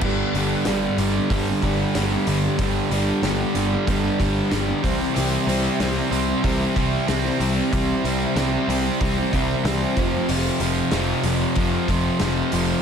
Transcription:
<<
  \new Staff \with { instrumentName = "Steel-string acoustic guitar" } { \time 4/4 \key g \mixolydian \tempo 4 = 94 <g, d g b d' g'>8 <g b d' g'>8 <g, d g b d' g'>16 <g b d' g'>8 <g b d' g'>16 <g b d' g'>16 <g b d' g'>16 <g b d' g'>8 <g, d g b d' g'>16 <g b d' g'>8 <g b d' g'>16 | <g, d g b d' g'>8 <g b d' g'>8 <g, d g b d' g'>16 <g b d' g'>8 <g b d' g'>16 <g b d' g'>16 <g b d' g'>16 <g b d' g'>8 <g, d g b d' g'>16 <g b d' g'>16 <c e g c' e'>16 <g c' e'>16 | <c e g c' e'>8 <e g c' e'>8 <c e g c' e'>16 <g c' e'>8 <g c' e'>16 <e g c' e'>16 <g c' e'>16 <e g c' e'>8 <c e g c' e'>16 <g c' e'>8 <g c' e'>16 | <c e g c' e'>8 <e g c' e'>8 <c e g c' e'>16 <g c' e'>8 <g c' e'>16 <e g c' e'>16 <g c' e'>16 <e g c' e'>8 <c e g c' e'>16 <g c' e'>16 <f, c f a c' f'>16 <f a c' f'>16 |
r1 | }
  \new Staff \with { instrumentName = "Distorted electric guitar" } { \clef bass \time 4/4 \key g \mixolydian <g, d g>8 <g, d g>8 <g, d g>8 <g, d g>8 <g, d g>8 <g, d g>8 <g, d g>8 <g, d g>8 | <g, d g>8 <g, d g>8 <g, d g>8 <g, d g>8 <g, d g>8 <g, d g>8 <g, d g>8 <c g c'>8 | <c g c'>8 <c g c'>8 <c g c'>8 <c g c'>8 <c g c'>8 <c g c'>8 <c g c'>8 <c g c'>8 | <c g c'>8 <c g c'>8 <c g c'>8 <c g c'>8 <c g c'>8 <c g c'>8 <c g c'>8 <f, c f>8 |
<f, c f>8 <f, c f>8 <f, c f>8 <f, c f>8 <f, c f>8 <f, c f>8 <f, c f>8 <f, c f>8 | }
  \new Staff \with { instrumentName = "Overdriven electric guitar" } { \clef bass \time 4/4 \key g \mixolydian <g, d g>8 <g, d g>8 <g, d g>8 <g, d g>8 <g, d g>8 <g, d g>8 <g, d g>8 <g, d g>8 | <g, d g>8 <g, d g>8 <g, d g>8 <g, d g>8 <g, d g>8 <g, d g>8 <g, d g>8 <c g c'>8 | <c g c'>8 <c g c'>8 <c g c'>8 <c g c'>8 <c g c'>8 <c g c'>8 <c g c'>8 <c g c'>8 | <c g c'>8 <c g c'>8 <c g c'>8 <c g c'>8 <c g c'>8 <c g c'>8 <c g c'>8 <f, c f>8 |
<f, c f>8 <f, c f>8 <f, c f>8 <f, c f>8 <f, c f>8 <f, c f>8 <f, c f>8 <f, c f>8 | }
  \new Staff \with { instrumentName = "Picked electric bass" } { \clef bass \time 4/4 \key g \mixolydian g,,8 g,,8 g,,8 g,,8 g,,8 g,,8 g,,8 g,,8 | g,,8 g,,8 g,,8 g,,8 g,,8 g,,8 g,,8 c,8 | c,8 c,8 c,8 c,8 c,8 c,8 c,8 c,8 | c,8 c,8 c,8 c,8 c,8 c,8 c,8 f,,8 |
f,,8 f,,8 f,,8 f,,8 f,,8 f,,8 f,,8 f,,8 | }
  \new DrumStaff \with { instrumentName = "Drums" } \drummode { \time 4/4 <cymc bd>8 hho8 <hho sn>8 hho8 <hho bd>8 <hho bd>8 <hho sn>8 hho8 | <hho bd>8 hho8 <hho sn>8 hho8 <hho bd>8 <hho bd>8 <hho sn>8 <hho bd>8 | hho8 hho8 <hho sn>8 hho8 <hho bd>8 <hho bd>8 <hho sn>8 hho8 | <hho bd>8 hho8 <hho sn>8 hho8 <hho bd>8 <hho bd>8 <hho sn>8 <hho bd>8 |
hho8 hho8 <hho sn>8 hho8 <hho bd>8 <hho bd>8 <hho sn>8 hho8 | }
>>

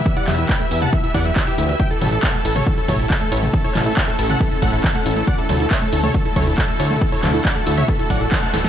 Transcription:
<<
  \new Staff \with { instrumentName = "Supersaw synth" } { \time 4/4 \key a \mixolydian \tempo 4 = 138 e''16 <d'' fis''>16 e''16 e''16 <g'' b''>16 e''16 e''16 <fis'' a''>16 e''16 e''16 <d'' fis''>16 e''16 e''16 <g' e''>16 e''16 e''16 | <e'' g''>16 a'16 a'16 a'16 <a' fis''>16 a'16 a'16 <a' cis''>16 a'16 a'16 <a' cis''>16 a'16 a'16 a'16 <a' cis''>16 a'16 | a'16 <a' cis''>16 a'16 a'16 <e'' g''>16 a'16 a'16 <a' fis''>16 a'16 a'16 <a' fis''>16 a'16 a'16 <a' fis''>16 a'16 a'16 | <d'' fis''>16 a'16 a'16 a'16 <cis'' e''>16 a'16 a'16 <a' cis''>16 a'16 a'16 <a' cis''>16 a'16 a'16 a'16 <a' cis''>16 a'16 |
a'16 <a' cis''>16 a'16 a'16 <d'' fis''>16 a'16 a'16 <cis'' e''>16 a'16 a'16 <d'' fis''>16 a'16 a'16 <fis'' a''>16 a'16 a'16 | }
  \new Staff \with { instrumentName = "Ambient pad" } { \time 4/4 \key a \mixolydian << { <e e' g' b'>1 | <cis' e'>1~ | <cis' e'>1 | <d e' fis'>1~ |
<d e' fis'>1 | } \\ { r1 | a1~ | a1~ | a1~ |
a1 | } >> }
  \new Staff \with { instrumentName = "Synth arpeggio sound" } { \time 4/4 \key a \mixolydian e16 e'16 fis16 e'16 e16 a16 e'16 a16 e16 e'16 e'16 fis16 e16 e'16 e'16 e16 | e16 e'16 fis16 e'16 e16 a16 e'16 a16 e16 e'16 fis16 e'16 e16 a16 e'16 a16 | e16 e'16 fis16 e'16 e16 a16 e'16 a16 e16 e'16 fis16 e'16 e16 a16 e'16 a16 | e16 e'16 fis16 e'16 e16 a16 e'16 a16 e16 e'16 fis16 e'16 e16 a16 e'16 a16 |
e16 e'16 fis16 e'16 e16 a16 e'16 a16 e16 e'16 fis16 e'16 e16 a16 e'16 a16 | }
  \new Staff \with { instrumentName = "Analog synth bass" } { \clef bass \time 4/4 \key a \mixolydian r8 e,8 r8 e,8 r8 e,8 r8 d,8 | r8 a,,8 r8 a,,8 r8 a,,8 r8 a,,8 | r8 a,,8 r8 a,,8 r8 a,,8 r8 a,,8 | r8 d,8 r8 d,8 r8 d,8 r8 d,8 |
r8 d,8 r8 d,8 r8 a,,8 r8 d,,8 | }
  \new DrumStaff \with { instrumentName = "Drums" } \drummode { \time 4/4 <hh bd>16 hh16 <hc hho toml>16 hh16 <hc hh bd>16 hh16 hho16 toml16 <hh bd>16 hh16 <hho bd>16 hh16 <hc hh bd>16 hh16 hho32 hh32 hh16 | <hh bd>16 hh16 <hho cymr toml>8 <hc hh bd>16 hh16 <hho cymr>16 <hh toml>16 <hh bd>16 hh16 <hho bd cymr toml>16 hh16 <hc hh bd>16 hh16 <hho cymr>32 hh32 <hh toml>16 | <hh bd>16 hh16 <hc hho cymr toml>16 hh16 <hc hh bd>16 hh16 <hho cymr>16 <hh toml>16 <hh bd>16 hh16 <hho bd cymr>16 hh16 <hc hh bd>16 hh16 <hho cymr>32 hh32 hh16 | <hh bd>16 hh16 <hho cymr toml>16 hh16 <hc hh bd>16 hh16 <hho cymr>16 <hh toml>16 <hh bd>16 hh16 <hho bd cymr toml>16 hh16 <hc hh bd>16 hh16 <hho cymr>32 hh32 <hh toml>16 |
<hh bd>16 hh16 <hc hho cymr toml>16 hh16 <hc hh bd>16 hh16 <hho cymr>16 <hh toml>16 <hh bd>16 hh16 <hho bd cymr>16 hh16 <hc hh bd>16 hh16 <hho cymr sn>32 hh32 <hh sn>16 | }
>>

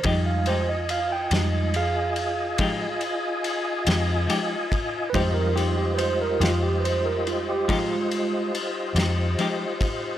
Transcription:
<<
  \new Staff \with { instrumentName = "Tonewheel organ" } { \time 12/8 \key f \dorian \tempo 4. = 47 <f' ees'' aes''>1. | <f' g' c'' ees''>1. | }
  \new Staff \with { instrumentName = "Tine electric piano" } { \time 12/8 \key f \dorian ees''16 f''16 c''16 ees''16 f''16 g''16 ees''8 <aes' f''>2. r4 | <b' c''>16 bes'16 f'16 g'16 <b' c''>16 bes'16 f'16 g'16 <b' c''>16 bes'16 f'16 g'16 <aes f'>4 r2 | }
  \new Staff \with { instrumentName = "Tine electric piano" } { \clef bass \time 12/8 \key f \dorian <g aes ees'>8 r4 <g aes ees'>8 r1 | <g aes ees'>1. | }
  \new Staff \with { instrumentName = "Clean electric guitar" } { \time 12/8 \key f \dorian <f aes ees' g'>8 <aes ees' g'>8 r8 <aes ees' g'>8 r4 <f aes ees' g'>8 r4 <aes ees' g'>8 <f aes ees' g'>8 r8 | <f aes ees' g'>8 <aes ees' g'>8 r8 <aes ees' g'>8 r4 <f aes ees' g'>8 r4 <aes ees' g'>8 <f aes ees' g'>8 r8 | }
  \new Staff \with { instrumentName = "Fingered electric bass" } { \clef bass \time 12/8 \key f \dorian f,4. f,4. c,8 r4 f,8 r4 | f,4. f,4. c,8 r4 f,8 r4 | }
  \new DrumStaff \with { instrumentName = "Drums" } \drummode { \time 12/8 <bd cymr>8 cymr8 cymr8 <cymr sn>8 cymr8 cymr8 <bd cymr>8 cymr8 cymr8 <cymr sn>8 cymr8 <bd cymr>8 | <bd cymr>8 cymr8 cymr8 <cymr sn>8 cymr8 cymr8 <bd cymr>8 cymr8 cymr8 <cymr sn>8 cymr8 <bd cymr>8 | }
>>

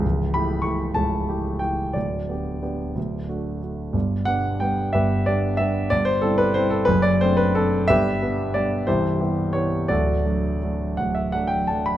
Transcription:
<<
  \new Staff \with { instrumentName = "Grand piano" } { \time 6/8 \key g \major \tempo 4. = 60 r8 b''8 cis'''8 a''4 g''8 | d''2~ d''8 r8 | r8 fis''8 g''8 <g' b' e''>8 d''8 e''8 | d''16 c''16 a'16 b'16 c''16 a'16 b'16 d''16 c''16 b'16 a'8 |
<g' b' e''>4 d''8 <e' g' c''>4 cis''8 | <fis' a' d''>4. fis''16 e''16 fis''16 g''16 a''16 b''16 | }
  \new Staff \with { instrumentName = "Grand piano" } { \time 6/8 \key g \major <cis,, cis,>8 <a e' g'>8 <a e' g'>8 <cis,, cis,>8 <a e' g'>8 <a e' g'>8 | <d,, d,>8 <b d' g'>8 <b d' g'>8 <d,, d,>8 <a d' fis'>8 <a d' fis'>8 | <g,, g,>8 <g b d'>8 <g b d'>8 <g,, g,>8 <g b d'>8 <g b d'>8 | <g,, g,>8 <g c' e'>8 <g c' e'>8 <fis,, fis,>8 <a c' d'>8 <a c' d'>8 |
<g,, g,>8 <g b d'>8 <g b d'>8 <c,, c,>8 <g b e'>8 <g b e'>8 | <d,, d,>8 <fis a d'>8 <fis a d'>8 <d,, d,>8 <fis a d'>8 <fis a d'>8 | }
>>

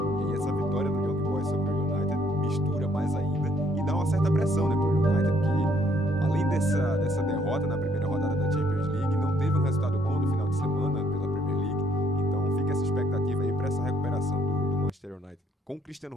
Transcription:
<<
  \new Staff \with { instrumentName = "Pipe organ" } { \time 4/4 \key g \major \tempo 4 = 69 g'2. r4 | r4 g'4 c''2 | b'2 a'4 fis'4 | <g, d b d' g'>1 | }
  \new Staff \with { instrumentName = "Pipe organ" } { \clef bass \time 4/4 \key g \major << { g,16 d16 <b d'>16 g8 d16 <b d'>16 g16 d16 g16 <b d'>16 d8 g16 <b d'>16 d16 | g,16 g16 <c' ees'>16 ees8 g16 <c' ees'>16 ees16 g16 ees16 <c' ees'>16 g8 ees16 <c' ees'>16 g16 | g,16 fis16 <c' d'>16 d8 fis16 <c' d'>16 d16 g,16 fis16 <c' d'>16 d8 fis16 <c' d'>16 d16 | r1 | } \\ { g,,1 | g,,1 | g,,2 g,,2 | g,,1 | } >> }
>>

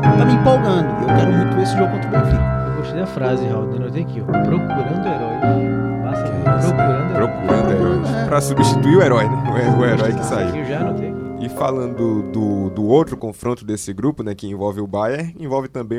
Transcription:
<<
  \new Staff \with { instrumentName = "Upright piano" } { \time 6/8 \key f \minor \tempo 4. = 55 aes''4. g''4 f''8 | e''2~ e''8 r8 | f''8 g''8 aes''8 f''4 ees''8 | e''8 f''8 e''8 des''4. |
bes''4~ bes''16 aes''16 g''4 e''8 | f''4 des''8 c''4. | }
  \new Staff \with { instrumentName = "Upright piano" } { \clef bass \time 6/8 \key f \minor <c, ees aes aes'>4. <bes,, g des' bes'>4. | c,4. <g c' g'>4. | <aes,, aes c' f'>4. <bes,, g des' g'>4. | <c, g c' g'>4. <des, des aes f'>4. |
<bes,, des g f'>4. <c, c bes e'>4. | <f, c aes f'>2. | }
>>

